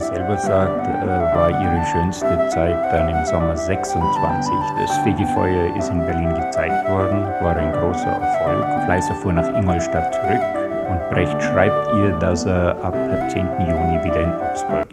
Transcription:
Already playing: C2 G2 C3
0.01 G4 E5
0.15 C5
0.21 F#5
0.30 G4 G5
0.43 G1 G2 E5
0.60 D3 D5
0.75 B3 F#5
0.89 D4
0.93 G5
1.05 G4 F#5
1.18 D4 E5
1.32 D2 D3 D5
1.50 D3 F#5
1.63 B3 G5
1.77 D4 A5
1.94 G4
2.08 D4
2.21 C2 C3 E5
2.38 G3 E5
2.52 E4 F#5
2.67 G4 E5
2.84 C5 F#5
2.98 G4 E5
3.11 G2 G3 F#5
3.27 G3 E5
3.40 E4 D5
3.56 G4 E5
3.71 C5 F#5
3.85 G4 G5
4.00 G1 G2 B5
4.16 D3 A5
4.29 B3 G5
4.45 D4 B5
4.61 G4 A5
4.75 D4 A5
4.89 D2 D3 G5
5.06 D3
5.18 G5 A5
5.22 B3
5.36 D4 A5
5.53 G4
5.67 D4
5.79 C2 C3 E5
5.96 G3 E5
6.09 E4 F#5
6.23 G4 E5
6.39 C5 F#5
6.54 G4 E5
6.68 G2 G3 F#5
6.84 G3 E5
6.99 E4 D5
7.12 G4 E5
7.25 C5 F#5 G5
7.41 G4 G5
7.56 G1 G2 E5
7.73 D3 D5
7.87 B3 F#5
8.02 D4 G5
8.18 G4 F#5
8.33 D4 E5
8.46 D2 D3 D5
8.62 D3 F#5
8.76 B3 G5
8.91 D4 A5
9.07 G4
9.22 D4
9.36 C2 C3 E5
9.52 G3 E5
9.67 E4 F#5
9.79 G4 E5
9.96 C5 F#5
10.10 G4 E5
10.23 G2 G3 F#5
10.40 G3 E5
10.54 E4 D5
10.69 G4 E5
10.85 C5 F#5
10.99 G4 E5
11.13 D2 D3 D5
11.31 A3
11.43 B3
11.58 F#4
11.74 A4
11.88 F#4
12.01 A2 A3
12.20 A3
12.34 B3
12.47 F#4
12.64 A4
12.77 F#4
12.92 C2 C3 E5
13.08 G3 E5
13.21 E4 F#5
13.36 G4 E5
13.52 C5 F#5
13.66 G4 E5
13.77 G2 G3 F#5
13.94 G3 E5
14.08 E4 D5
14.25 G4 E5
14.40 C5 F#5
14.55 G4 G5
14.69 G1 G2 E5

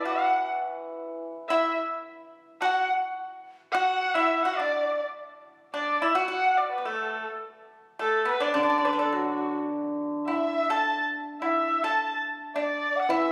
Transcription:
Already playing: E3
0.05 F#4 F#5
1.48 E4 E5 F#5
1.54 E5
2.61 F#4 F#5 A5
2.65 F#5
3.72 F#4 F#5
4.14 E4 E5
4.43 F#4 F#5
4.57 D4 D5
5.74 D4 D5
6.02 E4 E5
6.15 F#4 F#5
6.28 F#4 F#5
6.57 D5
6.71 B4
6.78 B3
6.85 A3 A4
7.99 A3 A4
8.25 B3 B4
8.40 D4 D5
8.54 D3 D4 D5
8.63 D4
8.70 D4
8.78 D4
8.85 D4 B4
8.93 D4
8.99 D4 A4
9.13 F#3 F#4
10.27 E4 E5 F#5
10.31 E5
10.70 A4 A5
11.42 E4 E5 F#5
11.46 E5
11.83 A4 A5
12.54 D4 D5 E5
12.59 D5
12.96 F#5
13.09 E3 E4 E5
13.14 E5

